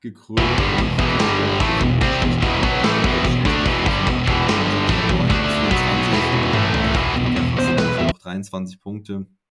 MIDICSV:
0, 0, Header, 1, 5, 480
1, 0, Start_track
1, 0, Key_signature, 1, "minor"
1, 0, Tempo, 410678
1, 445, Time_signature, 4, 2, 24, 8
1, 9491, End_track
2, 0, Start_track
2, 0, Title_t, "Lead electric guitar"
2, 0, Program_c, 0, 29
2, 8869, Note_on_c, 0, 72, 89
2, 9091, Note_off_c, 0, 72, 0
2, 9096, Note_on_c, 0, 71, 100
2, 9327, Note_on_c, 0, 76, 112
2, 9340, Note_off_c, 0, 71, 0
2, 9491, Note_off_c, 0, 76, 0
2, 9491, End_track
3, 0, Start_track
3, 0, Title_t, "Distorted electric guitar"
3, 0, Program_c, 1, 30
3, 439, Note_on_c, 1, 40, 84
3, 446, Note_on_c, 1, 47, 95
3, 455, Note_on_c, 1, 52, 92
3, 674, Note_off_c, 1, 40, 0
3, 677, Note_off_c, 1, 47, 0
3, 681, Note_on_c, 1, 43, 85
3, 682, Note_off_c, 1, 52, 0
3, 685, Note_on_c, 1, 50, 101
3, 696, Note_on_c, 1, 55, 112
3, 905, Note_off_c, 1, 43, 0
3, 910, Note_on_c, 1, 40, 63
3, 912, Note_off_c, 1, 50, 0
3, 917, Note_on_c, 1, 47, 70
3, 922, Note_off_c, 1, 55, 0
3, 1108, Note_off_c, 1, 40, 0
3, 1111, Note_off_c, 1, 47, 0
3, 1150, Note_on_c, 1, 40, 74
3, 1159, Note_on_c, 1, 47, 90
3, 1166, Note_on_c, 1, 52, 86
3, 1380, Note_off_c, 1, 40, 0
3, 1385, Note_on_c, 1, 43, 93
3, 1386, Note_off_c, 1, 47, 0
3, 1391, Note_on_c, 1, 50, 103
3, 1394, Note_off_c, 1, 52, 0
3, 1399, Note_on_c, 1, 55, 117
3, 1863, Note_off_c, 1, 50, 0
3, 1865, Note_off_c, 1, 43, 0
3, 1868, Note_on_c, 1, 45, 102
3, 1872, Note_off_c, 1, 55, 0
3, 1877, Note_on_c, 1, 52, 99
3, 1883, Note_on_c, 1, 57, 90
3, 2106, Note_on_c, 1, 40, 58
3, 2107, Note_off_c, 1, 45, 0
3, 2111, Note_off_c, 1, 52, 0
3, 2111, Note_on_c, 1, 47, 71
3, 2114, Note_off_c, 1, 57, 0
3, 2305, Note_off_c, 1, 40, 0
3, 2307, Note_off_c, 1, 47, 0
3, 2347, Note_on_c, 1, 48, 84
3, 2358, Note_on_c, 1, 55, 88
3, 2362, Note_on_c, 1, 60, 101
3, 2585, Note_off_c, 1, 48, 0
3, 2591, Note_off_c, 1, 55, 0
3, 2593, Note_off_c, 1, 60, 0
3, 2600, Note_on_c, 1, 40, 67
3, 2605, Note_on_c, 1, 47, 72
3, 2791, Note_off_c, 1, 40, 0
3, 2794, Note_off_c, 1, 47, 0
3, 2832, Note_on_c, 1, 40, 92
3, 2840, Note_on_c, 1, 47, 95
3, 2847, Note_on_c, 1, 52, 92
3, 3060, Note_off_c, 1, 47, 0
3, 3068, Note_off_c, 1, 40, 0
3, 3074, Note_on_c, 1, 47, 88
3, 3075, Note_off_c, 1, 52, 0
3, 3084, Note_on_c, 1, 54, 87
3, 3086, Note_on_c, 1, 59, 82
3, 3308, Note_off_c, 1, 47, 0
3, 3314, Note_off_c, 1, 54, 0
3, 3314, Note_off_c, 1, 59, 0
3, 3316, Note_on_c, 1, 45, 100
3, 3322, Note_on_c, 1, 52, 115
3, 3328, Note_on_c, 1, 57, 118
3, 3549, Note_off_c, 1, 45, 0
3, 3552, Note_off_c, 1, 52, 0
3, 3554, Note_on_c, 1, 40, 83
3, 3555, Note_off_c, 1, 57, 0
3, 3563, Note_on_c, 1, 47, 95
3, 3566, Note_on_c, 1, 52, 107
3, 3781, Note_off_c, 1, 40, 0
3, 3783, Note_off_c, 1, 47, 0
3, 3794, Note_off_c, 1, 52, 0
3, 3795, Note_on_c, 1, 40, 61
3, 3797, Note_on_c, 1, 47, 82
3, 3988, Note_off_c, 1, 40, 0
3, 3989, Note_off_c, 1, 47, 0
3, 4040, Note_on_c, 1, 50, 79
3, 4046, Note_on_c, 1, 57, 94
3, 4052, Note_on_c, 1, 62, 102
3, 4271, Note_off_c, 1, 50, 0
3, 4274, Note_off_c, 1, 57, 0
3, 4277, Note_off_c, 1, 62, 0
3, 4279, Note_on_c, 1, 40, 92
3, 4286, Note_on_c, 1, 47, 98
3, 4293, Note_on_c, 1, 52, 104
3, 4510, Note_off_c, 1, 40, 0
3, 4514, Note_off_c, 1, 47, 0
3, 4517, Note_off_c, 1, 52, 0
3, 4527, Note_on_c, 1, 43, 95
3, 4538, Note_on_c, 1, 50, 95
3, 4541, Note_on_c, 1, 55, 109
3, 4754, Note_off_c, 1, 43, 0
3, 4760, Note_off_c, 1, 50, 0
3, 4762, Note_off_c, 1, 55, 0
3, 4764, Note_on_c, 1, 40, 60
3, 4773, Note_on_c, 1, 47, 70
3, 4952, Note_off_c, 1, 40, 0
3, 4956, Note_off_c, 1, 47, 0
3, 4996, Note_on_c, 1, 40, 84
3, 5007, Note_on_c, 1, 47, 82
3, 5010, Note_on_c, 1, 52, 93
3, 5229, Note_off_c, 1, 40, 0
3, 5234, Note_off_c, 1, 47, 0
3, 5236, Note_off_c, 1, 52, 0
3, 5240, Note_on_c, 1, 43, 106
3, 5248, Note_on_c, 1, 50, 113
3, 5255, Note_on_c, 1, 55, 113
3, 5706, Note_off_c, 1, 50, 0
3, 5711, Note_off_c, 1, 43, 0
3, 5711, Note_on_c, 1, 45, 95
3, 5713, Note_off_c, 1, 55, 0
3, 5717, Note_on_c, 1, 52, 97
3, 5718, Note_on_c, 1, 57, 107
3, 5947, Note_off_c, 1, 45, 0
3, 5950, Note_off_c, 1, 52, 0
3, 5950, Note_off_c, 1, 57, 0
3, 5954, Note_on_c, 1, 40, 68
3, 5961, Note_on_c, 1, 47, 78
3, 6148, Note_off_c, 1, 40, 0
3, 6151, Note_off_c, 1, 47, 0
3, 6188, Note_on_c, 1, 50, 100
3, 6200, Note_on_c, 1, 57, 92
3, 6204, Note_on_c, 1, 62, 101
3, 6666, Note_off_c, 1, 50, 0
3, 6671, Note_on_c, 1, 47, 93
3, 6672, Note_off_c, 1, 57, 0
3, 6674, Note_off_c, 1, 62, 0
3, 6681, Note_on_c, 1, 54, 102
3, 6686, Note_on_c, 1, 59, 103
3, 7148, Note_off_c, 1, 47, 0
3, 7153, Note_off_c, 1, 54, 0
3, 7156, Note_off_c, 1, 59, 0
3, 7156, Note_on_c, 1, 40, 102
3, 7163, Note_on_c, 1, 47, 106
3, 7169, Note_on_c, 1, 52, 113
3, 7626, Note_off_c, 1, 52, 0
3, 7627, Note_off_c, 1, 47, 0
3, 7632, Note_off_c, 1, 40, 0
3, 7632, Note_on_c, 1, 45, 102
3, 7640, Note_on_c, 1, 52, 97
3, 7643, Note_on_c, 1, 57, 108
3, 8111, Note_off_c, 1, 45, 0
3, 8112, Note_on_c, 1, 40, 83
3, 8115, Note_off_c, 1, 52, 0
3, 8116, Note_off_c, 1, 57, 0
3, 8119, Note_on_c, 1, 47, 91
3, 8127, Note_on_c, 1, 52, 79
3, 8344, Note_off_c, 1, 40, 0
3, 8347, Note_off_c, 1, 47, 0
3, 8351, Note_off_c, 1, 52, 0
3, 8360, Note_on_c, 1, 47, 78
3, 8365, Note_on_c, 1, 40, 70
3, 8467, Note_off_c, 1, 47, 0
3, 8471, Note_off_c, 1, 40, 0
3, 8481, Note_on_c, 1, 47, 83
3, 8485, Note_on_c, 1, 40, 63
3, 8588, Note_off_c, 1, 40, 0
3, 8593, Note_off_c, 1, 47, 0
3, 8602, Note_on_c, 1, 40, 77
3, 8607, Note_on_c, 1, 47, 81
3, 8820, Note_off_c, 1, 40, 0
3, 8823, Note_off_c, 1, 47, 0
3, 8849, Note_on_c, 1, 47, 69
3, 8855, Note_on_c, 1, 40, 54
3, 8960, Note_off_c, 1, 47, 0
3, 8966, Note_off_c, 1, 40, 0
3, 8974, Note_on_c, 1, 47, 78
3, 8980, Note_on_c, 1, 40, 68
3, 9082, Note_off_c, 1, 40, 0
3, 9082, Note_off_c, 1, 47, 0
3, 9096, Note_on_c, 1, 40, 85
3, 9096, Note_on_c, 1, 47, 84
3, 9309, Note_off_c, 1, 40, 0
3, 9309, Note_off_c, 1, 47, 0
3, 9337, Note_on_c, 1, 47, 66
3, 9340, Note_on_c, 1, 40, 64
3, 9441, Note_off_c, 1, 47, 0
3, 9446, Note_off_c, 1, 40, 0
3, 9455, Note_on_c, 1, 47, 70
3, 9491, Note_off_c, 1, 47, 0
3, 9491, End_track
4, 0, Start_track
4, 0, Title_t, "Picked electric bass"
4, 0, Program_c, 2, 34
4, 443, Note_on_c, 2, 28, 95
4, 667, Note_off_c, 2, 28, 0
4, 678, Note_on_c, 2, 31, 91
4, 904, Note_off_c, 2, 31, 0
4, 916, Note_on_c, 2, 28, 83
4, 1142, Note_off_c, 2, 28, 0
4, 1153, Note_on_c, 2, 28, 95
4, 1380, Note_off_c, 2, 28, 0
4, 1404, Note_on_c, 2, 31, 82
4, 1848, Note_off_c, 2, 31, 0
4, 1870, Note_on_c, 2, 33, 90
4, 2098, Note_off_c, 2, 33, 0
4, 2109, Note_on_c, 2, 28, 84
4, 2337, Note_off_c, 2, 28, 0
4, 2348, Note_on_c, 2, 36, 99
4, 2576, Note_off_c, 2, 36, 0
4, 2592, Note_on_c, 2, 28, 73
4, 2818, Note_off_c, 2, 28, 0
4, 2832, Note_on_c, 2, 28, 88
4, 3058, Note_off_c, 2, 28, 0
4, 3067, Note_on_c, 2, 35, 90
4, 3295, Note_off_c, 2, 35, 0
4, 3320, Note_on_c, 2, 33, 92
4, 3542, Note_off_c, 2, 33, 0
4, 3551, Note_on_c, 2, 28, 97
4, 3777, Note_off_c, 2, 28, 0
4, 3791, Note_on_c, 2, 28, 73
4, 4017, Note_off_c, 2, 28, 0
4, 4035, Note_on_c, 2, 38, 91
4, 4259, Note_off_c, 2, 38, 0
4, 4269, Note_on_c, 2, 28, 93
4, 4496, Note_off_c, 2, 28, 0
4, 4511, Note_on_c, 2, 31, 98
4, 4737, Note_off_c, 2, 31, 0
4, 4750, Note_on_c, 2, 28, 79
4, 4976, Note_off_c, 2, 28, 0
4, 4995, Note_on_c, 2, 28, 93
4, 5219, Note_off_c, 2, 28, 0
4, 5245, Note_on_c, 2, 31, 90
4, 5687, Note_off_c, 2, 31, 0
4, 5713, Note_on_c, 2, 33, 83
4, 5938, Note_off_c, 2, 33, 0
4, 5950, Note_on_c, 2, 28, 81
4, 6176, Note_off_c, 2, 28, 0
4, 6192, Note_on_c, 2, 38, 107
4, 6642, Note_off_c, 2, 38, 0
4, 6668, Note_on_c, 2, 35, 89
4, 7120, Note_off_c, 2, 35, 0
4, 7157, Note_on_c, 2, 28, 91
4, 7606, Note_off_c, 2, 28, 0
4, 7635, Note_on_c, 2, 33, 100
4, 8086, Note_off_c, 2, 33, 0
4, 8119, Note_on_c, 2, 28, 94
4, 8270, Note_off_c, 2, 28, 0
4, 8365, Note_on_c, 2, 28, 89
4, 8515, Note_off_c, 2, 28, 0
4, 8604, Note_on_c, 2, 28, 89
4, 8754, Note_off_c, 2, 28, 0
4, 8851, Note_on_c, 2, 28, 77
4, 9000, Note_off_c, 2, 28, 0
4, 9093, Note_on_c, 2, 35, 81
4, 9241, Note_off_c, 2, 35, 0
4, 9338, Note_on_c, 2, 28, 77
4, 9485, Note_off_c, 2, 28, 0
4, 9491, End_track
5, 0, Start_track
5, 0, Title_t, "Drums"
5, 442, Note_on_c, 9, 36, 107
5, 442, Note_on_c, 9, 52, 57
5, 559, Note_off_c, 9, 36, 0
5, 559, Note_off_c, 9, 52, 0
5, 680, Note_on_c, 9, 36, 109
5, 797, Note_off_c, 9, 36, 0
5, 917, Note_on_c, 9, 52, 54
5, 918, Note_on_c, 9, 36, 80
5, 1034, Note_off_c, 9, 52, 0
5, 1035, Note_off_c, 9, 36, 0
5, 1156, Note_on_c, 9, 36, 106
5, 1273, Note_off_c, 9, 36, 0
5, 1392, Note_on_c, 9, 52, 60
5, 1402, Note_on_c, 9, 38, 117
5, 1509, Note_off_c, 9, 52, 0
5, 1519, Note_off_c, 9, 38, 0
5, 1873, Note_on_c, 9, 36, 110
5, 1873, Note_on_c, 9, 52, 65
5, 1990, Note_off_c, 9, 36, 0
5, 1990, Note_off_c, 9, 52, 0
5, 2112, Note_on_c, 9, 36, 87
5, 2229, Note_off_c, 9, 36, 0
5, 2349, Note_on_c, 9, 52, 61
5, 2351, Note_on_c, 9, 36, 101
5, 2466, Note_off_c, 9, 52, 0
5, 2468, Note_off_c, 9, 36, 0
5, 2593, Note_on_c, 9, 36, 93
5, 2710, Note_off_c, 9, 36, 0
5, 2832, Note_on_c, 9, 36, 96
5, 2833, Note_on_c, 9, 52, 56
5, 2949, Note_off_c, 9, 36, 0
5, 2950, Note_off_c, 9, 52, 0
5, 3071, Note_on_c, 9, 36, 110
5, 3188, Note_off_c, 9, 36, 0
5, 3311, Note_on_c, 9, 52, 58
5, 3320, Note_on_c, 9, 38, 109
5, 3428, Note_off_c, 9, 52, 0
5, 3437, Note_off_c, 9, 38, 0
5, 3553, Note_on_c, 9, 36, 111
5, 3670, Note_off_c, 9, 36, 0
5, 3793, Note_on_c, 9, 36, 87
5, 3794, Note_on_c, 9, 52, 57
5, 3910, Note_off_c, 9, 36, 0
5, 3911, Note_off_c, 9, 52, 0
5, 4032, Note_on_c, 9, 36, 105
5, 4149, Note_off_c, 9, 36, 0
5, 4273, Note_on_c, 9, 36, 102
5, 4275, Note_on_c, 9, 52, 57
5, 4389, Note_off_c, 9, 36, 0
5, 4392, Note_off_c, 9, 52, 0
5, 4512, Note_on_c, 9, 36, 115
5, 4629, Note_off_c, 9, 36, 0
5, 4753, Note_on_c, 9, 36, 87
5, 4756, Note_on_c, 9, 52, 57
5, 4870, Note_off_c, 9, 36, 0
5, 4873, Note_off_c, 9, 52, 0
5, 4993, Note_on_c, 9, 36, 112
5, 5110, Note_off_c, 9, 36, 0
5, 5237, Note_on_c, 9, 52, 60
5, 5246, Note_on_c, 9, 38, 116
5, 5353, Note_off_c, 9, 52, 0
5, 5363, Note_off_c, 9, 38, 0
5, 5713, Note_on_c, 9, 36, 113
5, 5717, Note_on_c, 9, 52, 62
5, 5830, Note_off_c, 9, 36, 0
5, 5834, Note_off_c, 9, 52, 0
5, 5953, Note_on_c, 9, 36, 88
5, 6070, Note_off_c, 9, 36, 0
5, 6193, Note_on_c, 9, 36, 108
5, 6200, Note_on_c, 9, 52, 63
5, 6310, Note_off_c, 9, 36, 0
5, 6317, Note_off_c, 9, 52, 0
5, 6673, Note_on_c, 9, 36, 97
5, 6680, Note_on_c, 9, 52, 56
5, 6790, Note_off_c, 9, 36, 0
5, 6797, Note_off_c, 9, 52, 0
5, 7162, Note_on_c, 9, 38, 66
5, 7279, Note_off_c, 9, 38, 0
5, 7388, Note_on_c, 9, 48, 73
5, 7505, Note_off_c, 9, 48, 0
5, 7515, Note_on_c, 9, 48, 70
5, 7632, Note_off_c, 9, 48, 0
5, 7635, Note_on_c, 9, 47, 89
5, 7752, Note_off_c, 9, 47, 0
5, 7878, Note_on_c, 9, 43, 94
5, 7994, Note_off_c, 9, 43, 0
5, 8002, Note_on_c, 9, 43, 91
5, 8115, Note_on_c, 9, 52, 53
5, 8119, Note_off_c, 9, 43, 0
5, 8119, Note_on_c, 9, 36, 106
5, 8232, Note_off_c, 9, 52, 0
5, 8236, Note_off_c, 9, 36, 0
5, 8605, Note_on_c, 9, 52, 51
5, 8721, Note_off_c, 9, 52, 0
5, 9088, Note_on_c, 9, 52, 63
5, 9097, Note_on_c, 9, 38, 117
5, 9205, Note_off_c, 9, 52, 0
5, 9214, Note_off_c, 9, 38, 0
5, 9451, Note_on_c, 9, 36, 86
5, 9491, Note_off_c, 9, 36, 0
5, 9491, End_track
0, 0, End_of_file